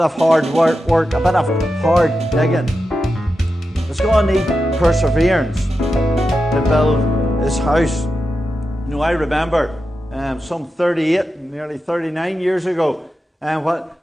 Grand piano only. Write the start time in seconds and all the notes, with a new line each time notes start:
1.13 B4
1.47 A#3 D4 E4 A4 C#5
1.63 D5
1.83 C5
1.97 E5
2.32 C#4 D4 F#4 A4
2.90 D4 E4 F4 G4
4.00 C#5
4.36 D5
4.47 B3 C#4 E4 G#4 E5
4.73 C#5
4.86 E5
5.79 B3 C#4 E4 G#4
5.96 E4 B4 C#5 E5
6.18 F#4 F#5
6.32 G#4 C#5 E5 G#5
6.51 A2 B3 C#4 E4 G#4
6.65 A2 G#3 B3 C#4 E5
7.04 E4
7.11 G#4
7.19 B4
7.28 E5
7.38 G#5
7.49 B5
7.60 E6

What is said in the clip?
of hard work, work a bit of hard digging. It's going to need perseverance to build his house. You know, I remember um, some 38, nearly 39 years ago, and um, what